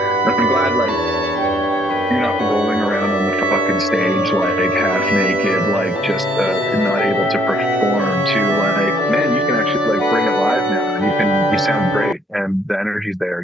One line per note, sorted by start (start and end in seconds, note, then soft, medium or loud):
0.00 0.34 G2 soft
0.00 0.36 G2 medium
0.00 0.82 D4 soft
0.00 0.83 F#4 soft
0.00 0.84 B4 soft
0.00 0.37 F#5 medium
0.00 0.90 B5 medium
0.37 0.89 F#2 medium
0.37 0.84 F#2 soft
0.37 0.87 D5 medium
0.84 1.40 E2 medium
0.84 2.84 D4 soft
0.84 2.85 E4 soft
0.84 2.86 B4 soft
0.84 1.91 C#5 medium
0.88 1.35 E2 soft
0.88 1.37 A5 medium
1.38 1.89 G2 medium
1.38 1.86 G2 soft
1.38 2.41 G5 medium
1.89 2.36 F#2 soft
1.89 2.39 F#2 medium
1.89 2.41 B4 medium
2.39 2.90 G2 medium
2.39 2.87 G2 soft
2.39 2.90 C#5 medium
2.39 2.90 F#5 medium
2.86 4.87 D4 soft
2.86 4.87 A4 soft
2.90 3.40 F#2 medium
2.90 3.37 F#2 soft
2.90 3.42 D5 medium
2.90 3.90 E5 medium
3.41 3.73 G2 medium
3.41 3.71 G2 soft
3.41 4.94 C#5 medium
3.91 4.38 A2 medium
3.91 4.43 D5 medium
4.42 4.92 F#2 medium
4.42 4.89 F#2 medium
4.42 5.97 E5 medium
4.90 5.43 G2 medium
4.90 5.42 B3 soft
4.90 6.93 G4 soft
4.90 5.29 B4 medium
4.90 6.94 B4 soft
4.95 5.42 G2 medium
5.44 5.97 A2 medium
5.44 5.93 A2 soft
5.44 5.78 D5 medium
5.96 6.46 C#3 medium
5.96 6.44 C#3 medium
5.96 8.01 E5 medium
5.96 7.00 A5 medium
6.47 6.97 B2 medium
6.47 6.95 B2 soft
6.95 7.50 A2 medium
6.95 8.95 C#4 soft
6.95 8.95 G4 soft
6.95 8.96 A4 soft
6.95 7.51 G5 medium
7.00 7.46 A2 soft
7.48 7.98 B2 medium
7.48 7.96 B2 medium
7.48 7.99 F#5 medium
7.99 8.51 C#3 medium
7.99 8.46 C#3 medium
7.99 8.49 C#5 medium
7.99 8.98 E5 medium
8.49 9.01 E3 medium
8.49 8.96 E3 medium
8.49 9.98 D5 medium
8.96 9.50 D3 medium
8.96 10.95 D4 soft
8.96 10.96 F#4 soft
8.96 10.97 A4 soft
8.96 9.98 D5 medium
9.01 9.47 D3 medium
9.50 10.02 F#3 medium
9.50 9.97 F#3 medium
10.00 10.52 A3 medium
10.00 10.47 A3 medium
10.00 10.53 B4 medium
10.00 10.99 F#5 medium
10.51 10.83 F#3 medium
10.51 10.81 F#3 medium
10.51 11.01 A4 medium
10.98 11.52 D3 medium
10.98 12.12 D4 soft
10.98 12.12 G4 soft
10.98 12.12 B4 soft
10.98 11.51 B4 medium
10.98 12.12 G5 medium
11.02 11.48 D3 medium
11.51 12.01 C#3 medium
11.51 11.98 C#3 medium
11.51 12.03 A4 medium
12.01 12.12 B2 medium
12.01 12.12 B4 medium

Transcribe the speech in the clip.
and I'm glad like you're not rolling around on the fucking stage like half naked, like just uh, not able to perform. To like, man, you can actually like bring it live now. You can, you sound great, and the energy's there.